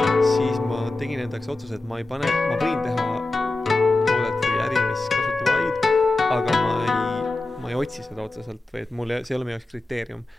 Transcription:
guzheng
Already playing: A3 B3 C#4 B4 C#5
0.00 A2 E4 F#4
0.07 A4
2.23 E3
2.27 C#5
2.49 D5
2.60 B3
2.71 E5
2.97 E4
3.33 F#4
3.66 A2
3.70 A4
4.07 B4
4.42 C#5
4.75 B4
5.11 C#5
5.46 B4
5.83 A4
6.18 F#4
6.48 E3
6.53 E4
6.87 B3

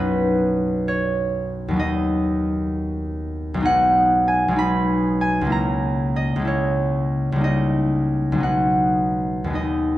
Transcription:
harp
Already playing: B1 F#3 B3 D#4 B4 F#5
0.88 C#5
1.68 D#2 F#3
1.74 B3 D#4
1.79 D#5
3.54 B1 G#3
3.60 B3 D#4
3.65 F#5
4.28 G#5
4.48 B1 G#3
4.53 B3 D#4
4.59 B5
5.21 G#5
5.41 C#2 G#3
5.47 A#3 E4
5.52 A#5
6.16 D#5
6.36 C#2 G#3
6.42 A#3 E4
6.47 C#5
7.32 C#2 G3
7.38 A#3 D#4
7.44 D#5
8.32 B1 G#3
8.38 B3 D#4
8.43 F#5
9.44 D#2 G#3
9.50 B3 D#4
9.55 D#5

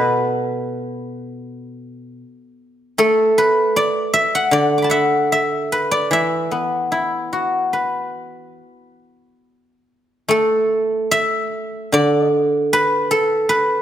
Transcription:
guzheng
Already playing: B2 F#3 A4 B4 E5
2.98 A3 A4
3.38 B4
3.76 D5
4.14 E5
4.35 F#5
4.51 D3 D5
4.78 D6
4.82 A5 B5
4.90 E5 F#5
5.32 E5
5.72 B4
5.91 D5
6.11 E3 E5
6.51 B3
6.92 E4
7.33 F#4
7.73 B4
10.28 A3 A4
11.11 E5
11.92 D3 D5
12.73 B4
13.11 A4
13.49 B4

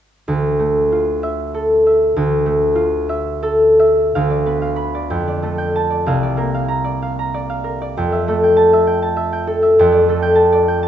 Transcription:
harp
0.28 D2
0.59 A3
0.92 F4
1.23 E5
1.54 A4
1.86 E5
2.16 D2
2.46 A3
2.75 F4
3.09 E5
3.43 A4
3.79 E5
4.15 D2 F5
4.30 D5
4.46 B3 B4
4.62 F5
4.76 B5
4.95 D5
5.10 F2 G5
5.28 D5
5.42 A3 A4
5.58 G5
5.76 A5
5.90 D5
6.06 C2 F5
6.23 D5
6.37 A#3 A#4
6.54 F5
6.68 A#5
6.84 D5
7.02 F5
7.19 A#5
7.34 D5
7.50 F5
7.64 A#4
7.82 D5
7.97 F2 G5
8.12 E5
8.28 A3 A4
8.43 G5
8.57 A5
8.73 E5
8.87 G5
9.02 A5
9.17 E5
9.33 G5
9.47 A4
9.63 E5
9.79 F2 G5
9.92 D5
10.08 A3 A4
10.22 G5
10.35 A5
10.52 D5
10.68 G5
10.83 A5

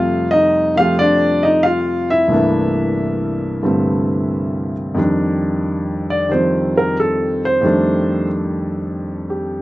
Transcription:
grand piano
Already playing: F2 C3 G3 A3 F4 F5
0.31 D#4 D#5
0.76 F3 A3 C4 G4 F5
0.80 F4
0.99 D4 D5
1.43 D#4 D#5
1.63 F4 F5
2.10 E4 E5
2.28 C2 G2 E3 A3
2.32 A#3 D4
3.63 G2 D3 G3 A3 C4
4.94 F2 D#3 G3
4.99 D4
6.10 D5
6.29 D#3 F3 G3 C4 C5
6.77 A#4
7.00 A4
7.45 C5
7.61 F2 D#3 G3
7.65 A3 D4
9.30 G4

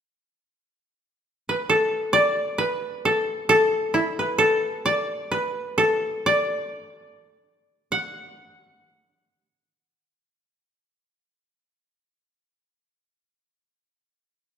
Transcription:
koto
1.49 B4
1.70 A4
2.13 D5
2.58 B4
3.05 A4
3.49 A4
3.94 E4
4.19 B4
4.38 A4
4.86 D5
5.31 B4
5.78 A4
6.26 D5
7.92 F#5

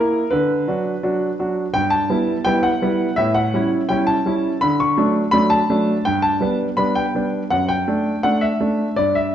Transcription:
grand piano
Already playing: A#3 E4 A#4
0.30 D3 B4
0.68 F#3 D4 F#4
1.03 F#3 D4 F#4
1.39 F#3 D4 F#4
1.74 G2 G5
1.90 A5
2.10 G3 B3 E4
2.45 G3 B3 E4 G5
2.63 F#5
2.82 G3 B3 E4
3.16 A2 E5
3.35 F#5
3.54 G3 C#4 E4
3.89 G3 C#4 E4 G5
4.07 A5
4.26 G3 C#4 E4
4.61 D3 B5
4.80 C#6
4.97 F#3 A3 D4
5.31 F#3 A3 D4 B5
5.50 A5
5.70 F#3 A3 D4
6.05 G2 G5
6.22 A5
6.40 G3 B3 D4
6.77 G3 B3 D4 B5
6.95 G5
7.15 G3 B3 D4
7.50 F#2 F#5
7.69 G5
7.88 A3 D4
8.23 A3 D4 F#5
8.41 E5
8.61 A3 D4
8.96 G2 D5
9.15 E5

